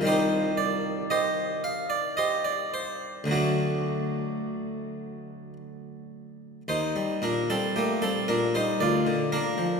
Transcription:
X:1
M:3/4
L:1/16
Q:1/4=56
K:Eblyd
V:1 name="Harpsichord"
[EGc]2 d2 [Gce]2 f d [Gce] d c2 | [A,D^F]8 z4 | [Ec]2 [DB] [CA] [B,G] [CA] [DB] [Ec] [Fd]2 [DB]2 |]
V:2 name="Harpsichord" clef=bass
[C,,E,G,C]12 | [D,,D,^F,]12 | E,, G, B,, G, A, G, B,, G, D,, D, B, F, |]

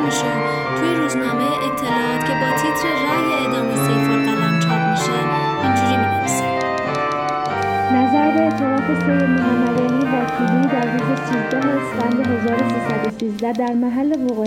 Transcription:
X:1
M:3/4
L:1/16
Q:1/4=96
K:Bb
V:1 name="Violin"
b2 c'2 d'2 z6 | [K:Gm] b6 c'2 d'2 e'2 | =e'6 g2 c'2 a2 | g4 f2 e2 d2 ^f2 |
g8 z4 | [K:Bb] d4 g4 f4 | e8 e4 |]
V:2 name="Oboe"
B4 B4 d2 c2 | [K:Gm] B2 G2 c2 B2 A2 z2 | A4 ^c2 =B2 A4 | B2 B2 c4 A4 |
B4 B2 F A B2 G2 | [K:Bb] F4 E C D2 E G F2 | G2 A c B2 G2 c2 B2 |]
V:3 name="Harpsichord"
[B,FB]12 | [K:Gm] [B,GB]8 [CGA]4 | [=EGA]8 [D^FA]4 | [DGB]4 [CGc]4 [C^FA]4 |
[B,GB]12 | [K:Bb] [B,DF]12 | [B,E]12 |]
V:4 name="Harpsichord" clef=bass
D,4 C,4 D,4 | [K:Gm] E,4 D,4 C,4 | ^C,4 =E,4 D,4 | G,,4 C,4 D,4 |
G,,4 A,,4 F,,4 | [K:Bb] B,,2 D,2 E,2 F,2 E,2 D,2 | E,2 C,2 A,,2 G,,2 B,,2 D,2 |]
V:5 name="Cello" clef=bass
D,4 C,4 D,4 | [K:Gm] E,4 D,4 C,4 | ^C,4 =E,4 D,4 | G,,4 C,4 D,4 |
G,,4 A,,4 F,,4 | [K:Bb] B,,2 D,2 E,2 F,2 E,2 D,2 | E,2 C,2 A,,2 G,,2 B,,2 D,2 |]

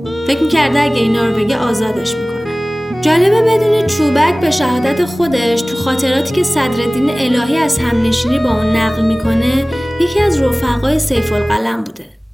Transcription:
X:1
M:4/4
L:1/16
Q:1/4=62
K:Elyd
V:1 name="Alto saxophone"
A2 G4 B2 A2 G2 F2 E2 | G2 F2 G2 A4 G4 A2 | B2 d4 c2 B2 A2 z2 G2 |]
V:2 name="Grand piano" clef=bass
E,,2 B,,2 E,2 G,2 B,2 E,2 B,,2 E,2 | F,,2 D,2 F,2 D2 F,,2 C,2 A,2 C2 | E,4 [DEG]4 [DEG]4 z4 |]
V:3 name="Fingered electric bass" clef=bass
z16 | z16 | E,,,3 E,,,3 E,,,4 E,,,2 G,,,2 E,,,2 |]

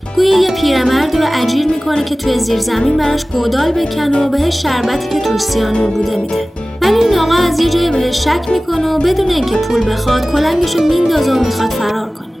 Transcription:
X:1
M:4/4
L:1/8
Q:"Swing" 1/4=222
K:G
V:1 name="Steel-string acoustic guitar"
z2 A, E2 F G F | E3 z4 z | z8 | z8 |
z2 B, F2 G A G | F3 z4 z | z2 A, E3 z B,- | B,6- B, z |
z4 z F A _B | B c d _e d F B d | c d (3c B G F A c z |]
V:2 name="Steel-string acoustic guitar"
[G,B,EG] z [G,B,EG] [B,EG] [G,B,EG] z [G,B,EG] z | [D,^G,B,E^G] z [D,G,B,EG] [B,EG] [D,G,B,EG] z [D,G,B,EG] z | [E,G,CEA] z [E,G,CEA] [CEA] [E,G,CEA] z [E,G,CEA] z | [D,F,A,DF] z [D,F,A,DF] [A,DF] [D,F,A,DF] z [D,F,A,DF] z |
[E,B,DG] z [E,B,DG] [B,DG] [E,B,DG] z [E,B,DG] z | [E,G,^CEA] z [E,G,CEA] [CEA] [E,G,CEA] z [E,G,CEA] z | [D,A,CFA] z [D,A,CFA] [CFA] [D,A,CFA] z [D,A,CFA] z | [G,B,DA] z [G,B,DA] [B,DA] [G,B,DA] z [G,B,DA] z |
[G,B,EG] z [G,B,EG] [B,EG] [G,B,EG] z [G,B,EG] z | [D,^G,B,E^G] z [D,G,B,EG] [B,EG] [D,G,B,EG] z [D,G,B,EG] z | [E,G,CEA] z [E,G,CEA] [CEA] [E,G,CEA] z [E,G,CEA] z |]
V:3 name="Upright bass" clef=bass
G,,,4 D,,4 | ^G,,,4 E,,4 | A,,,4 E,,,4 | D,,4 A,,,4 |
E,,4 B,,,4 | A,,,4 E,,4 | D,,4 A,,,4 | G,,,4 D,,4 |
G,,,2 B,,,2 A,,,2 G,,,2 | ^G,,,2 B,,,2 D,,2 E,,2 | A,,2 G,,2 F,,2 E,,2 |]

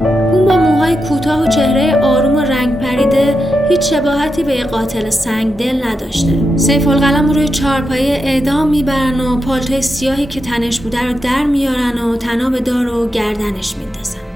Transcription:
X:1
M:12/8
L:1/8
Q:3/8=35
K:A
V:1 name="Grand piano"
d f2 e d2 c d2 z3 | [A,,,E,,E,A,CEA]12 |]
V:2 name="Grand piano"
A,,3 A,3 [A,D]6 | z12 |]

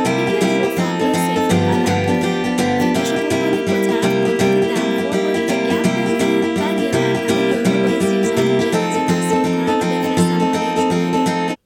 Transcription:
X:1
M:4/4
L:1/8
Q:"Swing" 1/4=166
K:Cmix
V:1 name="Steel-string acoustic guitar"
[C,G,B,EG] [B,EG] [C,G,B,EG] [B,EG] [F,C_EA] [CEA] [F,CEA] [CEA] | [G,,D,F,=B,DG] [F,B,DG] [G,,D,F,B,DG] [F,B,DG] [F,B,DG] [F,B,DG] [G,,D,F,B,DG] [F,B,DG] | [C,G,B,EG] [B,EG] [C,G,B,EG] [B,EG] [G,B,EG] [B,EG] [C,G,B,EG] [B,EG] | [C,G,B,EG] [B,EG] [C,G,B,EG] [B,EG] [G,B,EG] [B,EG] [C,G,B,EG] [B,EG] |
[C,G,B,EG] [B,EG] [C,G,B,EG] [B,EG] [G,B,EG] [B,EG] [C,G,B,EG] [B,EG] | [C,G,B,EG] [B,EG] [C,G,B,EG] [B,EG] [G,B,EG] [B,EG] [C,G,B,EG] [B,EG] | [F,C_EA] [CEA] [F,CEA] [CEA] [F,CEA] [CEA] [F,CEA] [CEA] | [F,C_EA] [CEA] [F,CEA] [CEA] [F,CEA] [CEA] [F,CEA] [CEA] |]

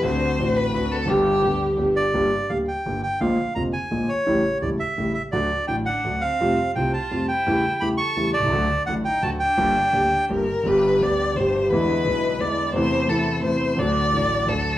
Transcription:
X:1
M:3/4
L:1/16
Q:1/4=170
K:G
V:1 name="Bandoneon"
z12 | z8 z2 d2- | [K:Dphr] d4 f2 g4 g2 | f4 b2 _a4 ^c2- |
^c4 d2 =e4 e2 | d4 g2 ^f4 =f2- | f4 g2 a4 g2- | g4 =b2 ^c'4 d2- |
d4 ^f2 g2 a2 g2- | g8 z4 | [K:G] z12 | z12 |
z12 | z12 |]
V:2 name="Violin"
c6 B4 A2 | G8 z4 | [K:Dphr] z12 | z12 |
z12 | z4 D2 D4 C2- | C4 C2 F4 =E2- | =E4 G2 A4 A,2- |
A,4 D2 E2 ^F2 D2- | D8 B4 | [K:G] B4 d4 c4 | B8 d4 |
c4 A4 c4 | d8 A4 |]
V:3 name="String section"
[CDF]4 [CDF]4 [CDF]4 | [B,DG]4 [B,DG]4 [B,DG]4 | [K:Dphr] z12 | z12 |
z12 | z12 | z12 | z12 |
z12 | z12 | [K:G] [B,DG]4 [B,DG]4 [G,DG]4 | [^G,DE]4 [G,DE]4 [G,DE]4 |
[E,A,CE]4 [E,A,CE]4 [E,A,CE]4 | [A,DF]4 [A,DF]4 [A,DF]4 |]
V:4 name="Grand piano" clef=bass
[D,,D,A,CF]4 [A,,,A,,D,A,CF]4 [D,,D,A,CF]4 | [G,,,G,,D,G,B,G]4 [D,,D,G,B,G]4 [G,,,G,,D,G,B,G]4 | [K:Dphr] [G,,,G,,D,G,B,G]2 z2 [D,,D,G,B,G]2 z2 [G,,,G,,D,G,B,G]2 z2 | [B,,,B,,D,_A,B,F]2 z2 [F,,,F,,D,A,B,F]2 z2 [B,,,B,,D,A,B,F]2 z2 |
[A,,,A,,^C,G,A,=E]2 z2 [=E,,,=E,,C,G,A,E]2 z2 [A,,,A,,C,G,A,E]2 z2 | [D,,D,^F,A,^F]2 z2 [A,,,A,,D,F,A,F]2 z2 [D,,D,F,A,F]2 z2 | [F,,C,F,G,A,F]2 z2 [C,,C,G,A,F]2 z2 [F,,C,F,G,A,F]2 z2 | [=E,,^C,=E,G,A,=E]2 z2 [E,,C,E,G,A,E]2 z2 [E,,C,E,G,A,E]2 z/2 =B,,,/2 =C,,/2 ^C,,/2 |
[D,,D,^F,A,^F]2 z2 [A,,,A,,D,F,A,F]2 z2 [D,,D,F,A,F]2 z2 | [G,,,G,,D,G,B,G]2 z2 [D,,D,G,B,G]2 z2 [G,,,G,,D,G,B,G]2 z2 | [K:G] [G,,,G,,D,G,B,G]4 [D,,D,G,B,G]4 [G,,,G,,B,,D,G,G]4 | [E,,D,E,^G,B,E]4 [B,,,B,,D,G,B,E]4 [E,,D,E,G,B,E]4 |
[E,,C,E,A,E]4 [E,,C,E,A,E]4 [E,,C,E,A,E]4 | [D,,D,F,A,F]4 [A,,,A,,D,F,A,F]4 [D,,D,F,A,F]4 |]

